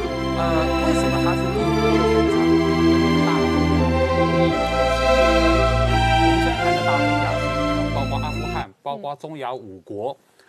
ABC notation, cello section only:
X:1
M:3/4
L:1/8
Q:1/4=84
K:Cmix
V:1 name="Cello section"
C4 E2 | E2 D2 C E | D C E G E2 | F D3 C F |]